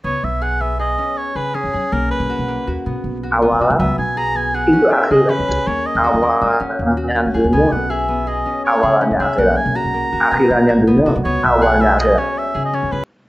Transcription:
<<
  \new Staff \with { instrumentName = "Oboe" } { \time 5/4 \key cis \dorian \tempo 4 = 161 cis''8 e''8 fis''8 e''8 dis''4 cis''8 b'8 gis'4 | ais'8 b'2 r2 r8 | e''8 gis''8 ais''8 gis''8 fis''4 e''8 dis''8 b'4 | cis''8 dis''2 r2 r8 |
gis''8 fis''8 e''4 dis''4 cis''4 r8 e''8 | fis''8 gis''8 ais''2. r4 | cis''8 e''8 fis''8 e''8 dis''8 cis''8 e''8. dis''16 cis''8 b'8 | }
  \new Staff \with { instrumentName = "Harp" } { \time 5/4 \key cis \dorian b4 gis'8 b8 gis'8 cis'4 gis'8 cis'8 gis'8 | ais4 fis'8 ais8 fis'8 b4 fis'8 b8 fis'8 | b4 gis'8 b8 gis'8 cis'4 gis'8 cis'8 gis'8 | ais4 fis'8 ais8 fis'8 cis'4 fis'8 cis'8 gis'8 |
b4 gis'8 b8 gis'8 cis'4 gis'8 cis'8 gis'8 | ais4 fis'8 ais8 fis'8 b4 fis'8 b8 fis'8 | b4 gis'8 b8 gis'8 cis'4 gis'8 cis'8 gis'8 | }
  \new Staff \with { instrumentName = "Upright bass" } { \clef bass \time 5/4 \key cis \dorian cis,8 b,,2 r4 cis8. e,16 fis,16 r16 | b,,8 r16 b,,8 b,,8 r16 dis,16 r16 b,16 r16 b,,4~ b,,16 b,,16 b,,16 b,,16 | cis,8 b,,2 r4 cis8. e,16 cis,16 r16 | dis,8 r16 dis,8 dis,8 r16 gis,16 r16 dis16 r16 dis,4~ dis,16 dis,16 dis,16 dis,16 |
cis,8 b,,2 r4 cis8. e,16 cis,16 r16 | b,,8 r16 b,,8 b,,8 r16 dis,16 r16 b,16 r16 b,,4~ b,,16 b,,16 b,,16 b,,16 | cis,8 b,,2 r4 cis8. e,16 cis,16 r16 | }
>>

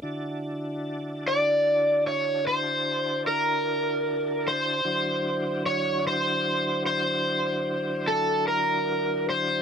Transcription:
<<
  \new Staff \with { instrumentName = "Electric slide guitar" } { \time 12/8 \key d \dorian \tempo 4. = 50 r4. d''4 cis''8 c''4 bes'4. c''8~ | c''4 cis''8 c''4 c''4. a'8 bes'4 c''8 | }
  \new Staff \with { instrumentName = "Tonewheel organ" } { \time 12/8 \key d \dorian <d d' e' fis' a''>1. | <d fis d' e' fis'>1. | }
>>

